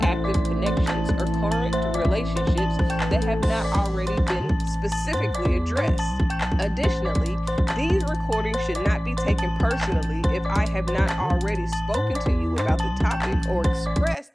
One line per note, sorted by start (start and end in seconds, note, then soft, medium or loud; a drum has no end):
0.00 0.33 A1 loud
0.00 3.40 E3 medium
0.00 3.38 A3 medium
0.00 3.40 A3 medium
0.00 3.39 C4 medium
0.00 3.39 E4 medium
0.00 0.62 C5 loud
0.00 0.20 C5 medium
0.00 0.19 C6 loud
0.00 kick loud
0.00 closed hi-hat medium
0.05 3.40 C5 medium
0.24 0.64 D5 medium
0.24 0.64 D6 medium
0.34 0.75 A1 loud
0.34 kick loud
0.34 closed hi-hat medium
0.45 closed hi-hat medium
0.66 0.84 C5 medium
0.66 1.27 D5 medium
0.66 0.83 C6 medium
0.66 closed hi-hat medium
0.77 1.08 A1 loud
0.77 kick loud
0.87 1.48 A5 loud
0.87 1.48 A6 medium
0.87 clap loud
0.87 closed hi-hat medium
1.09 2.01 A1 loud
1.09 kick loud
1.09 cross-stick medium
1.20 closed hi-hat medium
1.27 closed hi-hat medium
1.34 closed hi-hat soft
1.51 1.68 A5 medium
1.51 1.69 A6 medium
1.51 closed hi-hat medium
1.73 1.90 C5 medium
1.73 2.13 E5 loud
1.73 1.90 C6 loud
1.73 closed hi-hat medium
1.94 2.35 D5 medium
1.94 2.34 D6 medium
1.94 closed hi-hat medium
2.05 2.46 A1 loud
2.05 kick loud
2.36 2.54 C5 medium
2.36 2.53 C6 medium
2.36 closed hi-hat medium
2.47 2.78 A1 loud
2.47 kick loud
2.58 2.78 D5 medium
2.58 2.88 A5 loud
2.58 2.88 A6 medium
2.58 closed hi-hat medium
2.79 3.10 A1 loud
2.79 2.99 C5 medium
2.79 kick loud
2.79 cross-stick medium
2.90 2.98 G5 medium
2.90 2.99 G6 medium
2.90 closed hi-hat medium
3.00 3.21 B4 medium
3.00 3.40 A5 medium
3.00 3.41 A6 medium
3.00 clap loud
3.11 3.42 A1 loud
3.11 kick medium
3.22 3.42 A4 medium
3.22 closed hi-hat medium
3.43 3.74 A1 loud
3.43 3.60 C5 medium
3.43 3.60 C6 loud
3.43 kick loud
3.43 closed hi-hat medium
3.43 crash medium
3.64 4.04 D5 medium
3.64 4.04 D6 medium
3.75 4.16 A1 loud
3.75 kick loud
3.75 closed hi-hat medium
3.86 closed hi-hat medium
4.07 4.24 C5 medium
4.07 4.24 C6 medium
4.07 closed hi-hat medium
4.17 4.40 A1 loud
4.17 kick loud
4.28 4.88 A5 medium
4.28 4.89 A6 medium
4.28 clap loud
4.28 closed hi-hat medium
4.39 4.49 E3 loud
4.49 5.15 A1 loud
4.49 kick medium
4.60 closed hi-hat medium
4.67 closed hi-hat medium
4.74 closed hi-hat soft
4.92 5.09 A5 medium
4.92 5.09 A6 medium
4.92 closed hi-hat medium
5.13 5.31 A2 loud
5.13 5.31 C5 medium
5.13 5.30 C6 loud
5.13 closed hi-hat medium
5.29 5.44 A1 loud
5.34 5.75 D5 medium
5.34 5.74 D6 medium
5.34 closed hi-hat medium
5.45 5.79 E2 loud
5.45 kick loud
5.77 5.87 A2 loud
5.77 5.95 C5 medium
5.77 5.94 C6 medium
5.77 clap medium
5.77 closed hi-hat medium
5.88 6.11 A1 loud
5.88 kick loud
5.98 6.29 A5 loud
5.98 6.29 A6 medium
5.98 closed hi-hat medium
6.09 6.19 C2 loud
6.20 6.42 A1 loud
6.20 kick loud
6.30 6.38 G5 medium
6.30 6.39 G6 medium
6.30 closed hi-hat medium
6.41 6.51 B1 loud
6.41 6.81 A5 medium
6.41 6.81 A6 medium
6.41 clap loud
6.52 6.74 A1 loud
6.52 kick medium
6.62 closed hi-hat medium
6.73 6.83 C2 loud
6.83 7.14 A1 loud
6.83 7.01 C5 medium
6.83 7.00 C6 loud
6.83 kick loud
6.83 closed hi-hat medium
7.05 7.45 D5 medium
7.05 7.45 D6 medium
7.15 7.56 A1 loud
7.15 kick loud
7.15 closed hi-hat medium
7.26 closed hi-hat medium
7.47 7.65 C5 medium
7.47 7.64 C6 medium
7.47 closed hi-hat medium
7.58 7.89 A1 loud
7.58 kick loud
7.68 8.29 A5 medium
7.68 8.29 A6 medium
7.68 clap loud
7.68 closed hi-hat medium
7.90 8.82 A1 loud
7.90 kick loud
8.00 closed hi-hat medium
8.08 closed hi-hat medium
8.15 closed hi-hat soft
8.32 8.49 A5 medium
8.32 8.50 A6 medium
8.32 closed hi-hat medium
8.54 8.71 C5 medium
8.54 8.70 C6 loud
8.54 closed hi-hat medium
8.75 9.15 D5 medium
8.75 9.15 D6 medium
8.75 closed hi-hat medium
8.86 9.26 A1 loud
8.86 kick loud
9.17 9.35 C5 medium
9.17 9.34 C6 medium
9.17 closed hi-hat medium
9.28 9.59 A1 loud
9.28 kick loud
9.38 9.69 A5 medium
9.38 9.69 A6 medium
9.38 closed hi-hat medium
9.60 9.91 A1 loud
9.60 kick medium
9.71 9.79 G5 medium
9.71 9.79 G6 medium
9.71 closed hi-hat medium
9.81 10.21 A5 medium
9.81 10.22 A6 medium
9.81 clap loud
9.92 10.23 A1 loud
9.92 kick medium
10.03 closed hi-hat medium
10.24 10.54 A1 loud
10.24 10.41 C5 medium
10.24 10.41 C6 loud
10.24 kick loud
10.24 closed hi-hat medium
10.45 10.85 D5 medium
10.45 10.85 D6 medium
10.56 10.97 A1 loud
10.56 kick loud
10.56 closed hi-hat medium
10.66 closed hi-hat medium
10.87 11.05 C5 medium
10.87 11.04 C6 medium
10.87 closed hi-hat medium
10.98 11.21 A1 loud
10.98 kick loud
11.09 11.69 A5 medium
11.09 11.69 A6 medium
11.09 clap loud
11.09 closed hi-hat medium
11.20 11.30 E3 loud
11.30 11.96 A1 loud
11.30 kick loud
11.41 closed hi-hat medium
11.48 closed hi-hat medium
11.55 closed hi-hat soft
11.72 11.89 A5 medium
11.72 11.90 A6 medium
11.72 closed hi-hat medium
11.94 12.11 A2 loud
11.94 12.11 C5 medium
11.94 12.11 C6 loud
11.94 closed hi-hat medium
12.10 12.25 A1 loud
12.15 12.56 D5 medium
12.15 12.55 D6 medium
12.15 closed hi-hat medium
12.26 12.59 E2 loud
12.26 kick medium
12.58 12.68 A2 loud
12.58 12.75 C5 medium
12.58 12.75 C6 medium
12.58 clap medium
12.58 closed hi-hat medium
12.68 12.91 A1 loud
12.68 kick loud
12.79 13.09 A5 loud
12.79 13.10 A6 medium
12.79 closed hi-hat medium
12.90 13.00 C2 loud
13.00 13.23 A1 loud
13.00 kick medium
13.11 13.19 G5 medium
13.11 13.20 G6 medium
13.11 closed hi-hat medium
13.22 13.32 B1 loud
13.22 13.62 A5 medium
13.22 13.62 A6 medium
13.22 clap loud
13.32 13.55 A1 loud
13.32 kick medium
13.43 closed hi-hat medium
13.54 13.64 C2 loud
13.64 13.95 A1 loud
13.64 13.82 C5 medium
13.64 13.81 C6 loud
13.64 kick loud
13.64 closed hi-hat medium
13.86 14.15 D5 medium
13.86 14.15 D6 medium
13.96 14.15 A1 loud
13.96 kick loud
13.96 closed hi-hat medium
14.07 closed hi-hat medium